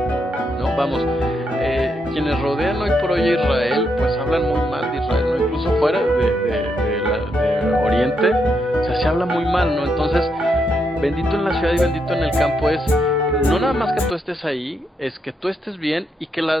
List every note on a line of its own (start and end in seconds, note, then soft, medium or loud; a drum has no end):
0.00 0.26 B3 soft
0.00 0.26 D#4 soft
0.00 0.26 F#4 medium
0.00 0.32 B4 medium
0.06 0.63 F#2 medium
0.06 0.33 B4 medium
0.06 0.35 D#5 medium
0.06 0.35 F#5 medium
0.06 bombo low medium
0.33 0.49 B4 medium
0.33 0.50 D#5 medium
0.33 0.50 F#5 medium
0.33 bombo rim soft
0.38 0.60 B3 soft
0.38 0.60 D#4 soft
0.38 0.60 F#4 soft
0.48 0.65 F#5 soft
0.48 bombo low soft
0.53 0.65 D#5 soft
0.61 0.89 D5 medium
0.61 0.90 E5 medium
0.61 0.91 G5 medium
0.61 bombo low medium
0.66 1.19 E3 medium
0.66 0.91 E4 medium
0.66 0.93 G4 medium
0.66 0.92 B4 medium
0.91 1.06 E4 medium
0.91 1.06 B4 medium
0.91 1.50 B4 medium
0.91 1.06 E5 soft
0.91 1.06 G5 soft
0.91 bombo low soft
0.95 1.38 B3 soft
0.95 1.38 E4 soft
0.95 1.38 G4 medium
1.04 1.20 B4 soft
1.04 1.21 G5 soft
1.04 bombo low soft
1.08 1.20 E4 soft
1.18 1.75 B2 medium
1.18 1.48 E4 medium
1.18 1.48 G4 medium
1.18 1.49 B4 medium
1.18 1.48 E5 medium
1.18 1.49 G5 medium
1.18 bombo low medium
1.47 1.62 E4 medium
1.47 1.63 B4 medium
1.47 2.04 E5 medium
1.47 1.62 E5 medium
1.47 1.63 G5 medium
1.47 bombo rim soft
1.51 1.72 B3 soft
1.51 1.72 E4 soft
1.51 1.72 G4 medium
1.61 1.76 E4 soft
1.61 1.76 B4 soft
1.61 1.76 G5 soft
1.61 bombo low soft
1.75 2.04 E4 medium
1.75 2.04 G4 medium
1.75 2.05 B4 medium
1.75 2.03 E5 medium
1.75 2.05 G5 medium
1.75 bombo low medium
1.79 2.32 E3 medium
2.03 2.50 B3 soft
2.03 2.18 E4 soft
2.03 2.50 E4 soft
2.03 2.50 G4 soft
2.03 2.19 B4 soft
2.03 2.18 E5 soft
2.03 2.19 G5 medium
2.03 bombo low soft
2.17 2.31 E4 soft
2.17 2.31 B4 soft
2.17 2.31 G5 medium
2.17 bombo low soft
2.30 2.86 B2 medium
2.30 2.59 E4 medium
2.30 2.59 G4 medium
2.30 2.60 B4 medium
2.30 2.59 E5 medium
2.30 2.60 G5 medium
2.30 bombo low medium
2.59 2.82 B3 soft
2.59 2.74 E4 medium
2.59 2.83 E4 soft
2.59 2.83 G4 soft
2.59 2.74 B4 medium
2.59 2.74 E5 medium
2.59 2.73 G5 medium
2.59 bombo rim soft
2.59 bombo low soft
2.73 2.89 E4 soft
2.73 2.88 B4 soft
2.73 2.88 G5 medium
2.73 bombo low soft
2.86 3.42 D3 medium
2.86 3.14 A4 medium
2.86 3.13 D5 loud
2.86 3.14 D5 medium
2.86 3.15 D5 medium
2.86 3.15 F#5 medium
2.86 bombo low medium
3.14 3.43 A3 medium
3.14 3.29 A4 medium
3.14 3.75 B4 medium
3.14 3.75 D5 medium
3.14 3.30 D5 soft
3.14 3.28 F#5 medium
3.14 bombo low soft
3.29 3.41 D5 soft
3.29 3.42 F#5 soft
3.42 3.70 D3 medium
3.42 3.70 A4 medium
3.42 3.71 D5 medium
3.42 3.71 F#5 medium
3.42 bombo low medium
3.71 3.99 A3 soft
3.71 3.85 A4 medium
3.71 3.87 A4 medium
3.71 3.89 A4 medium
3.71 3.86 D5 medium
3.71 3.84 F#5 medium
3.71 bombo rim soft
3.85 4.83 B4 medium
3.85 4.84 B4 medium
3.85 3.99 D5 soft
3.85 3.98 F#5 medium
3.85 bombo low medium
3.98 5.07 B2 medium
3.98 4.25 B4 medium
3.98 4.26 D#5 medium
3.98 4.26 F#5 medium
3.98 bombo low medium
4.26 4.54 F#4 medium
4.26 4.41 B4 soft
4.26 4.41 D#5 soft
4.26 4.40 F#5 medium
4.26 bombo low soft
4.41 4.53 D#5 soft
4.41 4.54 F#5 soft
4.41 bombo low medium
4.54 4.82 D#4 medium
4.54 4.81 B4 medium
4.54 4.81 D#5 medium
4.54 4.81 F#5 medium
4.54 bombo low medium
4.82 5.10 F#4 medium
4.82 4.96 B4 medium
4.82 4.96 D#5 medium
4.82 4.95 F#5 medium
4.82 bombo rim medium
4.96 5.09 D#5 soft
4.96 5.09 F#5 soft
4.96 bombo low medium
5.09 5.66 E3 medium
5.09 5.36 E4 medium
5.09 5.38 G4 medium
5.09 5.37 B4 medium
5.09 5.37 E5 medium
5.09 5.36 G5 medium
5.09 5.37 B5 medium
5.09 bombo low medium
5.37 5.66 B3 medium
5.37 5.52 E4 soft
5.37 5.45 A4 medium
5.37 5.52 E5 medium
5.37 5.52 G5 soft
5.37 5.51 B5 soft
5.37 bombo low soft
5.52 5.64 E4 soft
5.52 5.65 E5 soft
5.52 5.64 B5 medium
5.52 bombo low soft
5.65 5.94 E3 medium
5.65 5.93 E4 medium
5.65 5.93 G4 medium
5.65 5.97 A4 medium
5.65 5.92 E5 medium
5.65 5.72 F#5 medium
5.65 5.92 G5 medium
5.65 5.93 B5 medium
5.65 bombo low medium
5.71 5.95 E5 medium
5.93 6.22 B3 soft
5.93 6.08 E4 medium
5.93 6.05 A#4 medium
5.93 6.53 B4 medium
5.93 6.08 E5 medium
5.93 6.08 G5 medium
5.93 6.07 B5 medium
5.93 bombo rim soft
6.05 6.52 B4 medium
6.05 6.21 B5 medium
6.05 bombo low soft
6.09 6.21 E4 soft
6.09 6.22 E5 soft
6.20 7.30 G2 medium
6.20 6.50 G4 medium
6.20 6.50 B4 medium
6.20 6.50 D5 medium
6.20 6.49 G5 medium
6.20 6.50 B5 medium
6.20 bombo low medium
6.49 6.76 D4 medium
6.49 6.64 B4 medium
6.49 6.80 D5 medium
6.49 6.63 D5 medium
6.49 6.56 E5 medium
6.49 6.64 G5 soft
6.49 6.63 B5 soft
6.49 bombo low soft
6.55 6.78 D5 medium
6.64 6.77 B4 soft
6.64 6.77 D5 soft
6.64 6.77 B5 soft
6.64 bombo low soft
6.77 7.05 G4 soft
6.77 7.06 G4 medium
6.77 7.19 B4 medium
6.77 7.04 B4 medium
6.77 7.20 B4 medium
6.77 7.05 D5 medium
6.77 7.04 G5 medium
6.77 7.06 B5 medium
6.77 bombo low medium
7.05 7.33 D4 soft
7.05 7.19 B4 medium
7.05 7.19 D5 medium
7.05 7.19 G5 medium
7.05 7.18 B5 medium
7.05 bombo rim soft
7.05 bombo low soft
7.18 7.34 B4 soft
7.18 7.33 D5 soft
7.18 7.33 B5 soft
7.18 bombo low soft
7.32 7.89 D3 medium
7.32 7.60 A4 medium
7.32 7.61 D5 medium
7.32 7.60 D5 medium
7.32 7.61 F#5 medium
7.32 bombo low medium
7.61 7.88 A3 medium
7.61 7.74 A4 medium
7.61 8.15 B4 medium
7.61 8.13 D5 medium
7.61 7.73 D5 soft
7.61 7.72 F#5 soft
7.61 bombo low soft
7.73 7.87 D5 soft
7.73 7.88 F#5 soft
7.73 bombo low soft
7.88 8.17 D3 medium
7.88 8.16 A4 medium
7.88 8.17 D5 medium
7.88 8.17 F#5 medium
7.88 bombo low medium
8.17 8.44 A3 soft
8.17 8.31 A4 medium
8.17 8.35 A4 medium
8.17 8.34 A4 medium
8.17 8.31 D5 medium
8.17 8.31 F#5 medium
8.17 bombo rim soft
8.31 9.29 B4 medium
8.31 8.44 D5 soft
8.31 8.44 F#5 soft
8.31 bombo low medium
8.45 9.53 B2 medium
8.45 8.71 B4 medium
8.45 8.72 D#5 medium
8.45 8.73 F#5 medium
8.45 bombo low medium
8.72 9.00 D#4 medium
8.72 8.86 B4 soft
8.72 8.87 D#5 medium
8.72 8.86 F#5 medium
8.72 bombo low soft
8.87 9.01 D#5 soft
8.87 9.01 F#5 soft
8.87 bombo low soft
9.02 9.29 F#4 medium
9.02 9.28 B4 medium
9.02 9.28 D#5 medium
9.02 9.29 F#5 medium
9.02 bombo low medium
9.29 9.56 D#4 medium
9.29 9.43 B4 medium
9.29 9.43 D#5 medium
9.29 9.43 F#5 medium
9.29 bombo rim soft
9.43 9.58 D#5 soft
9.43 9.57 F#5 soft
9.43 bombo low medium
9.57 10.66 E3 medium
9.57 9.84 E4 medium
9.57 9.85 G4 medium
9.57 9.84 B4 medium
9.57 9.88 D5 medium
9.57 9.83 E5 medium
9.57 9.84 G5 medium
9.57 9.87 G5 medium
9.57 bombo low medium
9.84 9.98 E4 medium
9.84 10.12 G4 medium
9.84 10.31 B4 medium
9.84 9.99 B4 medium
9.84 10.34 B4 medium
9.84 9.98 E5 soft
9.84 9.99 G5 medium
9.84 bombo low soft
9.97 10.13 G5 medium
9.97 bombo low medium
10.02 10.13 E4 soft
10.02 10.14 B4 soft
10.11 10.39 E4 medium
10.11 10.41 E4 medium
10.11 10.40 G4 medium
10.11 10.41 B4 medium
10.11 10.41 E5 medium
10.11 10.41 G5 medium
10.11 bombo low medium
10.32 10.41 G5 medium
10.32 10.40 B5 medium
10.39 10.67 G4 medium
10.39 10.95 E5 medium
10.39 bombo rim soft
10.43 10.56 E4 medium
10.43 10.56 B4 medium
10.43 10.55 E5 medium
10.43 10.55 G5 medium
10.54 10.69 B4 soft
10.54 10.69 G5 soft
10.54 bombo low medium
10.58 10.69 E4 soft
10.67 11.75 E3 medium
10.67 10.97 E4 medium
10.67 10.96 G4 medium
10.67 10.97 B4 medium
10.67 10.96 E5 medium
10.67 10.97 G5 medium
10.67 bombo low medium
10.95 11.10 E4 soft
10.95 11.23 B4 medium
10.95 11.10 B4 soft
10.95 11.10 E5 medium
10.95 11.11 G5 soft
10.95 bombo low soft
11.09 11.25 B4 soft
11.09 11.24 G5 medium
11.09 bombo low soft
11.13 11.25 E4 soft
11.22 11.52 E4 medium
11.22 11.50 G4 soft
11.22 11.51 G4 medium
11.22 11.52 E5 medium
11.22 bombo low medium
11.26 11.52 B4 medium
11.26 11.52 G5 medium
11.50 11.66 E4 medium
11.50 11.77 B4 soft
11.50 11.66 B4 medium
11.50 11.66 E5 medium
11.50 bombo rim medium
11.50 bombo low soft
11.55 11.66 G5 medium
11.64 11.80 B4 soft
11.64 11.79 G5 medium
11.64 bombo low medium
11.68 11.80 E4 soft
11.77 12.86 C3 medium
11.77 11.84 C5 medium
11.77 11.85 E5 medium
11.77 bombo low medium
11.77 shaker medium
11.82 12.07 E4 medium
11.82 12.08 G4 medium
11.82 12.08 C5 medium
11.82 12.07 E5 medium
11.82 12.08 G5 medium
12.06 12.21 E4 medium
12.06 12.21 C5 medium
12.06 12.36 D5 medium
12.06 12.34 E5 medium
12.06 12.21 E5 medium
12.06 12.21 G5 medium
12.19 12.35 C5 soft
12.19 12.35 G5 soft
12.19 bombo low medium
12.24 12.34 E4 soft
12.32 12.86 C4 soft
12.32 12.87 E4 soft
12.32 12.62 E4 medium
12.32 12.87 G4 medium
12.32 12.62 G4 medium
12.32 12.62 C5 medium
12.32 12.60 E5 loud
12.32 12.62 E5 medium
12.32 12.61 G5 medium
12.32 bombo low medium
12.32 shaker loud
12.37 12.63 G5 medium
12.59 12.67 E5 medium
12.59 12.68 G5 medium
12.59 bombo low medium
12.64 12.76 E4 medium
12.64 12.76 C5 medium
12.64 12.76 E5 medium
12.64 12.75 G5 medium
12.76 12.90 E4 soft
12.76 12.89 C5 soft
12.76 12.89 G5 medium
12.87 13.95 D3 medium
12.87 13.67 A4 medium
12.87 13.68 A4 medium
12.87 13.17 A4 medium
12.87 bombo low medium
12.87 shaker loud
12.91 13.17 D5 medium
12.91 13.18 F#5 medium
13.18 13.31 A4 medium
13.18 13.31 D5 medium
13.18 13.32 F#5 medium
13.29 13.45 F#5 soft
13.29 bombo low soft
13.34 13.45 D5 soft
13.42 13.97 A3 soft
13.42 13.97 D4 soft
13.42 13.98 F#4 medium
13.42 13.72 A4 medium
13.42 bombo low medium
13.42 shaker medium
13.47 13.73 D5 medium
13.47 13.73 F#5 medium
13.70 13.86 A4 medium
13.70 13.85 F#5 medium
13.70 bombo low soft
13.74 13.86 D5 medium
13.86 13.99 D5 soft
13.86 13.99 F#5 soft
13.98 14.10 G2 medium
13.98 14.10 G4 medium
13.98 14.10 B4 medium
13.98 14.10 D5 medium
13.98 14.10 G5 medium
13.98 14.10 B5 medium
13.98 bombo low medium
13.98 shaker loud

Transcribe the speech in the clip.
¿No? Vamos, eh, quienes rodean hoy por hoy a Israel, pues hablan muy mal de Israel, ¿no? Incluso fuera de, de, de, la- de Oriente, o sea, se habla muy mal, ¿no? Entonces, bendito en la ciudad y bendito en el campo es no nada más que tú estés ahí, es que tú estés bien y que la